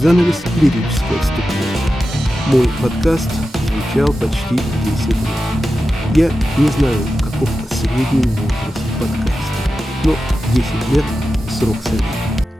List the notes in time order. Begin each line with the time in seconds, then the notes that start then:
0.07 A#1 A#2 F3
0.19 G2 G3 D4
0.33 muted distorted electric guitar stroke, muted picked electric bass stroke
0.45 A#1 A#2 F3, snare, crash
0.58 A#1 A#2 F3
0.71 A#1 A#2 F3
0.84 A#1 A#2 F3
0.97 C2 C3 G3, kick, crash
1.09 D#2 D#3 A#3 D#4
1.23 kick
1.36 G1 G2 D3
1.49 G2 G3 D4 G4, snare
1.61 snare
1.75 C2 C3 G3 C4, snare
1.87 kick
2.01 muted picked electric bass stroke, muted distorted electric guitar stroke, kick, crash
2.13 D1 D2 A2
2.25 D1 D2 A2, kick, open hi-hat
2.38 A1 A2 E3 A3
2.52 snare, open hi-hat
2.65 D2 D3 A3, kick
2.77 D1 D2 A2, open hi-hat
2.91 D1 D2 A2
3.03 kick, open hi-hat
3.17 D1 D2 A2
3.29 D1 D2 A2, open hi-hat
3.43 muted distorted electric guitar stroke, muted picked electric bass stroke
3.54 D1 D2 A2, snare, open hi-hat
3.68 A1 A2 E3, kick
3.80 A#1 A#2 F3, open hi-hat
3.94 D1 D2 A2
4.07 kick, open hi-hat
4.21 D1 D2 A2
4.33 C2 C3 G3, kick, open hi-hat
4.46 muted distorted electric guitar stroke, muted picked electric bass stroke
4.58 D1 D2 A2, snare, open hi-hat
4.72 D1 D2 A2
4.84 D1 D2 A2, open hi-hat
4.98 D1 D2 A2
5.11 D1 D2 A2, kick, open hi-hat
5.24 A1 A2 E3 A3
5.37 open hi-hat
5.51 D1 D2 A2
5.63 D1 D2 A2, snare, open hi-hat
5.76 D1 D2 A2
5.89 D1 D2 A2, kick, open hi-hat
6.02 D1 D2 A2
6.15 muted picked electric bass stroke, muted distorted electric guitar stroke, kick, open hi-hat
6.28 D1 D2 A2
6.41 D1 D2 A2, kick, open hi-hat
6.55 A1 A2 E3 A3
6.67 snare, open hi-hat
6.80 D2 D3 A3, kick
6.93 D1 D2 A2, open hi-hat
7.07 D1 D2 A2
7.19 kick, open hi-hat
7.32 D1 D2 A2
7.45 D1 D2 A2, open hi-hat
7.59 muted distorted electric guitar stroke, muted picked electric bass stroke
7.71 D1 D2 A2, snare, open hi-hat
7.85 A1 A2 E3, kick
7.97 A#1 A#2 F3, open hi-hat
8.11 D1 D2 A2
8.23 kick, open hi-hat
8.37 D1 D2 A2
8.49 C2 C3 G3, kick, open hi-hat
8.63 muted picked electric bass stroke, muted distorted electric guitar stroke
8.75 D1 D2 A2, snare, open hi-hat
8.88 D1 D2 A2
9.00 D1 D2 A2, open hi-hat
9.14 D1 D2 A2
9.27 E1 E2 B2, kick, open hi-hat
9.38 G1 G2 D3 G3
9.53 open hi-hat
9.65 C2 C3 G3, kick
9.78 C2 C3 G3 C4, snare, open hi-hat
10.04 F1 F2 C3 F3, kick, open hi-hat
10.29 muted picked electric bass stroke, muted distorted electric guitar stroke, kick, open hi-hat
10.43 D1 D2 A2
10.55 D1 D2 A2, kick, open hi-hat
10.68 A1 A2 E3 A3
10.81 snare, open hi-hat
10.94 D2 D3 A3, kick
11.07 D1 D2 A2, open hi-hat
11.21 D1 D2 A2
11.34 kick, open hi-hat
11.48 D1 D2 A2
11.60 D1 D2 A2, open hi-hat
11.74 muted distorted electric guitar stroke, muted picked electric bass stroke
11.86 D1 D2 A2, snare, open hi-hat
11.99 A1 A2 E3, kick
12.13 A#1 A#2 F3, open hi-hat
12.25 D1 D2 A2
12.38 kick, open hi-hat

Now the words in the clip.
занавес лирическое отступление. Мой подкаст звучал почти 10 лет. Я не знаю, каков средний возраст подкастов, но 10 лет– срок солидный.